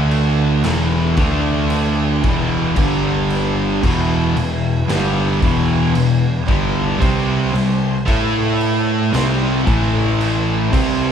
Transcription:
0.00 0.60 D2 loud
0.00 0.62 D3 medium
0.00 0.63 A3 loud
0.00 0.62 D4 medium
0.00 0.63 D4 loud
0.00 0.63 A4 medium
0.00 0.62 A5 medium
0.11 crash medium
0.63 1.14 E1 loud
0.63 1.16 E2 loud
0.63 1.16 B2 loud
0.63 1.17 E3 loud
0.63 1.17 E4 medium
0.63 1.16 B4 medium
0.63 1.17 G5 medium
0.63 snare loud
0.63 crash medium
1.16 2.20 D2 medium
1.16 2.22 D3 medium
1.16 2.23 A3 medium
1.16 2.23 D4 medium
1.16 2.22 A4 medium
1.16 2.22 A5 medium
1.16 kick loud
1.16 crash medium
1.70 crash medium
2.23 2.73 E1 loud
2.23 2.75 E2 medium
2.23 2.75 B2 medium
2.23 2.76 E3 medium
2.23 2.76 E4 medium
2.23 2.76 B4 medium
2.23 6.98 G5 medium
2.23 kick loud
2.23 crash medium
2.76 3.79 G1 loud
2.76 3.81 G2 medium
2.76 3.81 D3 loud
2.76 3.82 G3 loud
2.76 3.82 D4 medium
2.76 3.83 G4 medium
2.76 kick loud
2.76 crash medium
3.30 snare soft
3.30 crash medium
3.82 4.33 E1 medium
3.82 4.34 E2 medium
3.82 4.34 B2 medium
3.82 4.35 E3 loud
3.82 6.98 E4 medium
3.82 6.98 B4 medium
3.82 kick loud
3.82 crash medium
4.35 4.86 E1 medium
4.35 4.78 E2 medium
4.35 4.78 B2 medium
4.35 crash medium
4.88 5.39 G1 medium
4.88 5.40 G2 loud
4.88 5.41 D3 loud
4.88 5.41 G3 loud
4.88 snare loud
4.88 crash medium
5.41 5.92 E1 medium
5.41 5.92 E2 medium
5.41 5.93 B2 loud
5.41 5.94 E3 loud
5.41 kick loud
5.41 crash medium
5.94 6.45 E1 medium
5.94 6.37 E2 medium
5.94 6.37 B2 medium
5.94 crash medium
6.47 6.98 G1 loud
6.47 6.99 G2 medium
6.47 7.00 D3 medium
6.47 6.99 G3 medium
6.47 kick loud
6.47 crash medium
7.00 7.51 C2 loud
7.00 7.52 C3 loud
7.00 7.52 G3 loud
7.00 7.53 C4 loud
7.00 8.07 G4 medium
7.00 8.07 C5 medium
7.00 8.07 C6 medium
7.00 kick loud
7.00 crash medium
7.53 8.03 C2 medium
7.53 7.97 C3 medium
7.53 7.97 G3 medium
7.53 snare soft
7.53 crash medium
8.08 9.10 A2 loud
8.08 9.12 A3 medium
8.08 9.12 E4 medium
8.08 9.13 E4 medium
8.08 9.13 A4 loud
8.08 9.13 A4 medium
8.08 9.13 A5 medium
8.08 kick loud
8.08 crash medium
8.61 crash medium
9.13 9.62 C2 loud
9.13 9.65 C3 loud
9.13 9.66 G3 loud
9.13 9.66 C4 loud
9.13 9.67 G4 medium
9.13 9.66 C5 medium
9.13 9.67 C6 medium
9.13 snare loud
9.13 crash medium
9.66 10.69 A1 medium
9.66 10.70 A2 medium
9.66 10.71 E3 medium
9.66 10.71 A3 loud
9.66 10.71 E4 medium
9.66 10.72 A4 medium
9.66 10.71 A5 medium
9.66 kick loud
9.66 crash medium
10.21 crash medium
10.73 11.11 C2 loud
10.73 11.11 C3 medium
10.73 11.11 G3 medium
10.73 11.11 C4 loud
10.73 11.11 G4 medium
10.73 11.11 C5 medium
10.73 11.11 C6 medium
10.73 kick loud
10.73 crash loud

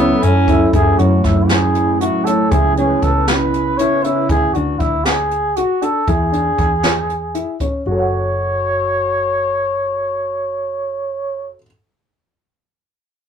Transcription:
0.00 0.13 C#2 medium
0.00 0.70 F#3 medium
0.00 0.25 B3 medium
0.00 0.35 C#4 medium
0.00 0.70 C#4 medium
0.00 0.31 E4 medium
0.00 0.71 E4 medium
0.00 0.71 A4 medium
0.23 0.64 F#2 medium
0.23 0.74 C#4 medium
0.23 closed hi-hat medium
0.48 0.72 E4 medium
0.48 0.67 E4 medium
0.48 kick medium
0.48 closed hi-hat medium
0.73 0.94 F#2 medium
0.73 2.48 F#3 medium
0.73 2.49 A3 medium
0.73 2.48 C#4 medium
0.73 0.92 E4 medium
0.73 2.49 E4 medium
0.73 1.00 G#4 medium
0.73 kick loud
0.73 closed hi-hat medium
0.99 1.19 F#2 medium
0.99 1.37 C#4 medium
0.99 1.26 F#4 medium
0.99 closed hi-hat medium
1.24 2.07 F#2 medium
1.24 1.51 E4 medium
1.24 kick medium
1.24 snare soft
1.24 closed hi-hat medium
1.49 2.00 G#4 medium
1.49 snare medium
1.49 closed hi-hat medium
1.75 closed hi-hat medium
2.01 2.20 E4 medium
2.01 2.26 F#4 medium
2.01 closed hi-hat medium
2.24 2.46 C#4 medium
2.24 2.52 A4 medium
2.24 closed hi-hat medium
2.50 2.93 C#2 medium
2.50 4.26 C#3 medium
2.50 4.26 C#4 medium
2.50 4.27 E4 soft
2.50 2.71 E4 medium
2.50 2.76 G#4 medium
2.50 4.27 B4 medium
2.50 kick medium
2.50 closed hi-hat medium
2.76 3.15 C#4 medium
2.76 3.04 G#4 medium
2.76 closed hi-hat medium
3.02 3.85 C#2 medium
3.02 3.30 A4 medium
3.02 kick medium
3.02 closed hi-hat medium
3.28 3.79 B4 medium
3.28 snare medium
3.28 closed hi-hat medium
3.54 closed hi-hat soft
3.78 3.98 E4 medium
3.78 4.05 C#5 medium
3.78 closed hi-hat medium
4.04 4.24 C#4 medium
4.04 4.29 E4 medium
4.04 closed hi-hat medium
4.29 4.50 D2 medium
4.29 4.49 E4 medium
4.29 4.55 G#4 loud
4.29 kick medium
4.29 closed hi-hat medium
4.54 4.76 D2 medium
4.54 4.93 D4 medium
4.54 4.81 F#4 medium
4.54 closed hi-hat soft
4.79 5.63 D2 medium
4.79 5.06 E4 medium
4.79 kick medium
4.79 closed hi-hat soft
5.04 5.58 G#4 medium
5.04 snare medium
5.04 closed hi-hat medium
5.31 closed hi-hat soft
5.56 5.84 F#4 medium
5.56 5.76 F#4 medium
5.56 closed hi-hat medium
5.82 6.01 D4 medium
5.82 6.10 A4 medium
5.82 closed hi-hat medium
6.07 6.49 E2 medium
6.07 6.27 E4 medium
6.07 7.61 G#4 medium
6.07 kick medium
6.07 closed hi-hat medium
6.32 6.70 D4 medium
6.32 closed hi-hat soft
6.58 7.42 E2 medium
6.58 kick medium
6.58 closed hi-hat medium
6.83 snare medium
6.83 closed hi-hat medium
7.10 closed hi-hat soft
7.35 7.54 E4 medium
7.35 closed hi-hat medium
7.60 7.80 C#4 medium
7.60 kick medium
7.60 closed hi-hat medium
7.86 11.53 F#1 medium
7.86 11.53 F#4 medium
7.86 11.53 C#5 medium
7.91 11.58 A4 soft
7.91 11.62 C#5 medium
7.99 11.66 F#5 soft

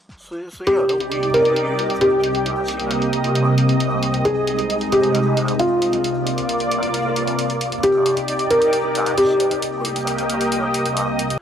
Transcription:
0.67 9.58 C2 medium
0.67 11.38 C3 medium
0.67 2.44 D#4 medium
0.67 1.25 G4 medium
0.67 4.22 G4 medium
0.67 2.44 D5 medium
0.67 closed hi-hat medium
0.89 closed hi-hat medium
1.00 closed hi-hat soft
1.12 closed hi-hat medium
1.23 closed hi-hat soft
1.34 1.92 A#4 medium
1.34 closed hi-hat medium
1.45 closed hi-hat soft
1.56 closed hi-hat medium
1.79 closed hi-hat medium
1.90 closed hi-hat soft
2.01 4.16 G4 medium
2.01 closed hi-hat medium
2.24 closed hi-hat medium
2.35 closed hi-hat soft
2.46 4.23 A#3 medium
2.46 6.01 D#5 medium
2.46 closed hi-hat medium
2.68 closed hi-hat medium
2.80 closed hi-hat soft
2.91 closed hi-hat medium
3.02 closed hi-hat soft
3.13 closed hi-hat medium
3.24 closed hi-hat soft
3.35 closed hi-hat medium
3.58 closed hi-hat medium
3.69 closed hi-hat soft
3.80 closed hi-hat medium
4.03 closed hi-hat medium
4.14 closed hi-hat soft
4.25 6.02 G#3 medium
4.25 6.02 D#4 medium
4.25 4.83 G#4 medium
4.25 closed hi-hat medium
4.47 closed hi-hat medium
4.59 closed hi-hat soft
4.70 closed hi-hat medium
4.81 closed hi-hat soft
4.92 5.50 G4 medium
4.92 closed hi-hat medium
5.03 closed hi-hat soft
5.15 closed hi-hat medium
5.37 closed hi-hat medium
5.48 closed hi-hat soft
5.59 7.74 F4 medium
5.59 closed hi-hat medium
5.82 closed hi-hat medium
5.93 closed hi-hat soft
6.04 7.82 A#3 medium
6.04 7.82 F4 medium
6.04 7.82 D5 medium
6.04 closed hi-hat medium
6.27 closed hi-hat medium
6.38 closed hi-hat soft
6.49 closed hi-hat medium
6.60 closed hi-hat soft
6.71 closed hi-hat medium
6.83 closed hi-hat soft
6.94 closed hi-hat medium
7.16 closed hi-hat medium
7.27 closed hi-hat soft
7.39 closed hi-hat medium
7.50 closed hi-hat soft
7.61 closed hi-hat medium
7.72 closed hi-hat soft
7.83 9.61 D#4 medium
7.83 9.61 G4 medium
7.83 8.42 G4 medium
7.83 9.61 D5 medium
7.83 closed hi-hat medium
8.06 closed hi-hat medium
8.17 closed hi-hat soft
8.28 closed hi-hat medium
8.39 closed hi-hat soft
8.51 9.09 A#4 medium
8.51 closed hi-hat medium
8.62 closed hi-hat soft
8.73 closed hi-hat medium
8.95 closed hi-hat medium
9.06 closed hi-hat soft
9.18 11.33 G4 medium
9.18 closed hi-hat medium
9.40 closed hi-hat medium
9.51 closed hi-hat soft
9.62 11.38 C2 medium
9.62 11.38 A#3 medium
9.62 11.38 G4 medium
9.62 11.38 D#5 medium
9.62 closed hi-hat medium
9.85 closed hi-hat medium
9.96 closed hi-hat soft
10.07 closed hi-hat medium
10.18 closed hi-hat soft
10.30 closed hi-hat medium
10.41 closed hi-hat soft
10.52 closed hi-hat medium
10.74 closed hi-hat medium
10.86 closed hi-hat soft
10.97 closed hi-hat medium
11.19 closed hi-hat medium
11.30 closed hi-hat soft

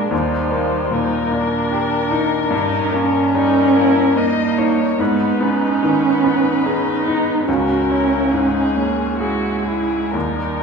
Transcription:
0.00 0.15 F3 soft
0.00 0.10 G#3 medium
0.00 0.14 A#3 soft
0.00 0.11 D4 soft
0.00 0.12 D4 medium
0.00 0.14 G#4 soft
0.00 0.11 A#4 medium
0.11 2.48 D#2 medium
0.11 1.29 G3 medium
0.11 0.90 D#4 soft
0.11 0.95 C5 medium
0.52 1.16 A#3 soft
0.91 1.56 A#2 soft
0.91 1.33 D#4 medium
0.91 3.34 A#4 medium
1.31 1.96 A#3 soft
1.31 2.54 D4 medium
1.71 2.36 G4 soft
2.11 2.51 D#4 soft
2.50 4.95 G2 medium
2.50 3.36 C#4 medium
2.50 2.95 D#4 medium
2.92 3.59 A#3 soft
2.92 4.18 C#4 medium
3.34 4.00 G3 soft
3.34 3.76 D#4 medium
3.34 4.18 A#4 medium
3.76 4.42 A#3 soft
3.76 4.16 E4 medium
4.16 4.99 A#3 medium
4.16 4.98 D#4 medium
4.16 4.83 A#4 soft
4.16 4.60 D#5 medium
4.58 4.99 D#4 soft
4.58 5.02 C#5 medium
4.99 7.44 G#2 medium
4.99 5.43 B3 medium
4.99 6.67 D#4 medium
4.99 7.49 B4 medium
5.40 6.07 B3 soft
5.40 6.65 C#4 medium
5.83 6.49 D#3 soft
6.24 6.90 B3 soft
6.64 7.07 C#4 medium
6.64 7.46 D#4 medium
6.64 7.31 G#4 soft
7.06 7.48 B3 medium
7.06 7.48 D#4 soft
7.47 10.10 C#2 soft
7.47 8.77 C#4 medium
7.47 7.92 F#4 medium
7.47 8.33 A#4 soft
7.91 8.59 C#4 soft
7.91 8.35 E4 soft
8.31 9.03 G#2 soft
8.31 8.78 D#4 medium
8.31 9.18 G#4 soft
8.75 9.21 A#3 medium
8.75 9.48 C#4 soft
8.75 9.21 C#4 soft
9.18 10.15 G#3 medium
9.18 10.16 E4 soft
9.18 9.66 F#4 soft
9.18 9.95 G#4 soft
9.64 10.14 E4 soft
9.64 10.13 G#4 soft
10.11 10.63 D#2 soft
10.11 10.63 G3 medium
10.11 10.63 D#4 soft
10.11 10.63 A#4 soft

